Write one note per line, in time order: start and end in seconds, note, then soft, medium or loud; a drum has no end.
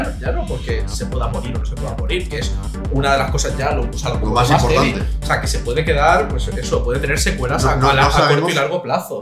0.00 reverse cymbal medium
0.04 0.15 G1 medium
0.04 open hi-hat loud
0.15 0.26 G1 medium
0.26 kick loud
0.37 0.47 G1 medium
0.47 0.58 G1 loud
0.47 open hi-hat loud
0.58 0.69 G1 medium
0.69 0.92 G2 medium
0.69 0.79 G3 loud
0.69 0.79 A#3 medium
0.69 0.79 D4 loud
0.69 kick loud
0.69 closed hi-hat medium
0.80 0.90 G1 medium
0.80 closed hi-hat medium
0.90 1.01 G1 loud
0.90 0.94 A2 medium
0.90 open hi-hat loud
1.01 1.12 G1 medium
1.01 1.11 G3 medium
1.01 1.11 A#3 medium
1.01 1.11 D4 medium
1.01 closed hi-hat medium
1.12 1.21 G2 medium
1.12 kick loud
1.12 closed hi-hat medium
1.23 1.33 G1 medium
1.23 1.32 G2 loud
1.23 closed hi-hat medium
1.34 1.44 G1 loud
1.34 1.37 G3 loud
1.34 open hi-hat loud
1.45 1.55 G1 medium
1.45 1.51 G3 loud
1.45 1.51 A#3 medium
1.45 1.51 D4 loud
1.45 closed hi-hat medium
1.55 1.61 F2 medium
1.55 kick loud
1.55 closed hi-hat medium
1.66 1.76 G1 medium
1.66 closed hi-hat medium
1.77 1.87 G1 loud
1.77 1.89 D3 medium
1.77 1.83 G3 medium
1.77 1.83 A#3 medium
1.77 1.83 D4 medium
1.77 open hi-hat loud
1.88 1.98 G1 medium
1.88 1.94 G2 medium
1.88 closed hi-hat medium
1.98 kick loud
1.98 closed hi-hat medium
2.09 2.19 G1 medium
2.09 2.13 G3 medium
2.09 2.16 G3 medium
2.09 2.16 A#3 medium
2.09 2.16 D4 loud
2.09 closed hi-hat medium
2.20 2.30 G1 loud
2.20 open hi-hat loud
2.25 closed hi-hat medium
2.31 2.41 G1 medium
2.31 2.37 D3 medium
2.31 closed hi-hat medium
2.42 2.65 G2 medium
2.42 2.52 G3 loud
2.42 2.52 A#3 medium
2.42 2.52 D4 loud
2.42 kick loud
2.42 closed hi-hat medium
2.53 2.63 G1 medium
2.53 closed hi-hat medium
2.63 2.74 G1 loud
2.63 2.67 A2 medium
2.63 open hi-hat loud
2.74 2.85 G1 medium
2.74 2.84 G3 medium
2.74 2.84 A#3 medium
2.74 2.84 D4 medium
2.74 closed hi-hat medium
2.85 2.94 G2 medium
2.85 kick loud
2.85 closed hi-hat medium
2.96 3.06 G1 medium
2.96 3.04 G2 loud
2.96 closed hi-hat medium
3.06 3.17 G1 loud
3.06 3.10 G3 loud
3.06 open hi-hat loud
3.17 3.28 G1 medium
3.17 3.23 G3 medium
3.17 3.23 A#3 medium
3.17 3.23 D4 loud
3.17 closed hi-hat medium
3.28 3.34 F2 medium
3.28 kick loud
3.28 closed hi-hat medium
3.39 3.49 G1 medium
3.39 closed hi-hat medium
3.49 3.60 G1 loud
3.49 3.62 D3 medium
3.49 3.56 G3 medium
3.49 3.56 A#3 medium
3.49 3.56 D4 medium
3.49 open hi-hat loud
3.60 3.71 G1 medium
3.60 3.66 G2 medium
3.60 closed hi-hat medium
3.71 kick loud
3.71 closed hi-hat medium
3.82 3.92 G1 medium
3.82 3.86 G3 medium
3.82 3.88 G3 medium
3.82 3.88 A#3 medium
3.82 3.88 D4 loud
3.82 closed hi-hat medium
3.93 4.03 G1 loud
3.93 open hi-hat loud
3.98 closed hi-hat medium
4.04 4.14 G1 medium
4.04 4.09 D3 medium
4.04 closed hi-hat medium
4.14 4.37 G2 medium
4.14 4.24 G3 loud
4.14 4.24 A#3 medium
4.14 4.24 D4 loud
4.14 kick loud
4.14 closed hi-hat medium
4.25 4.35 G1 medium
4.25 closed hi-hat soft
4.36 4.46 G1 loud
4.36 4.39 A2 medium
4.36 open hi-hat loud
4.47 4.57 G1 medium
4.47 4.57 G3 medium
4.47 4.57 A#3 medium
4.47 4.57 D4 medium
4.47 closed hi-hat medium
4.57 4.66 G2 medium
4.57 kick loud
4.57 closed hi-hat medium
4.68 4.78 G1 medium
4.68 4.77 G2 loud
4.68 closed hi-hat medium
4.79 4.89 G1 loud
4.79 4.83 G3 loud
4.79 open hi-hat loud
4.90 5.00 G1 medium
4.90 4.96 G3 loud
4.90 4.96 A#3 medium
4.90 4.96 D4 loud
4.90 closed hi-hat medium
5.01 5.07 F2 medium
5.01 kick loud
5.01 closed hi-hat medium
5.12 5.22 G1 medium
5.12 closed hi-hat medium
5.22 5.33 G1 loud
5.22 5.35 D3 medium
5.22 5.29 G3 medium
5.22 5.29 A#3 medium
5.22 5.29 D4 medium
5.22 open hi-hat loud
5.33 5.44 G1 medium
5.33 5.39 G2 medium
5.33 closed hi-hat medium
5.44 kick loud
5.44 closed hi-hat medium
5.55 5.65 G1 medium
5.55 5.61 G3 loud
5.55 5.58 G3 medium
5.55 5.61 A#3 medium
5.55 5.61 D4 loud
5.55 closed hi-hat medium
5.65 5.76 G1 loud
5.65 open hi-hat loud
5.71 closed hi-hat medium
5.76 5.87 G1 medium
5.76 5.82 D3 medium
5.76 closed hi-hat medium
5.87 6.10 G2 medium
5.87 5.97 G3 loud
5.87 5.97 A#3 medium
5.87 5.97 D4 loud
5.87 kick loud
5.87 closed hi-hat medium
5.98 6.08 G1 medium
5.98 closed hi-hat soft
6.08 6.19 G1 loud
6.08 6.12 A2 medium
6.08 open hi-hat loud
6.19 6.30 G1 medium
6.19 6.29 G3 medium
6.19 6.29 A#3 medium
6.19 6.29 D4 medium
6.19 closed hi-hat medium
6.30 6.39 G2 medium
6.30 kick loud
6.30 closed hi-hat medium
6.41 6.51 G1 medium
6.41 6.50 G2 loud
6.41 closed hi-hat medium
6.52 6.62 G1 loud
6.52 6.55 G3 loud
6.52 open hi-hat loud
6.63 6.73 G1 medium
6.63 6.69 G3 medium
6.63 6.69 A#3 medium
6.63 6.69 D4 loud
6.63 closed hi-hat medium
6.73 6.79 F2 medium
6.73 kick loud
6.73 closed hi-hat medium
6.84 6.94 G1 medium
6.84 closed hi-hat medium
6.95 7.05 G1 medium
6.95 7.07 D3 medium
6.95 7.01 G3 medium
6.95 7.01 A#3 medium
6.95 7.01 D4 medium
6.95 kick medium
6.95 open hi-hat loud
7.06 7.16 G1 medium
7.06 7.12 G2 medium
7.06 closed hi-hat medium
7.16 kick loud
7.16 closed hi-hat medium
7.27 7.37 G1 medium
7.27 7.34 G3 loud
7.27 7.31 G3 medium
7.27 7.34 A#3 medium
7.27 7.34 D4 loud
7.27 closed hi-hat medium
7.38 7.48 G1 loud
7.38 open hi-hat loud
7.43 closed hi-hat medium
7.49 7.59 G1 medium
7.49 7.55 D3 medium
7.49 closed hi-hat medium
7.59 7.83 G2 medium
7.59 7.70 G3 loud
7.59 7.70 A#3 medium
7.59 7.70 D4 loud
7.59 kick loud
7.59 closed hi-hat medium
7.71 7.80 G1 medium
7.71 closed hi-hat soft
7.81 7.91 G1 loud
7.81 7.85 A2 medium
7.81 open hi-hat loud
7.92 8.02 G1 medium
7.92 8.02 G3 medium
7.92 8.02 A#3 medium
7.92 8.02 D4 medium
7.92 closed hi-hat soft
8.03 8.12 G2 medium
8.03 kick loud
8.03 closed hi-hat medium
8.14 8.18 G1 medium
8.14 8.17 F2 medium
8.14 closed hi-hat medium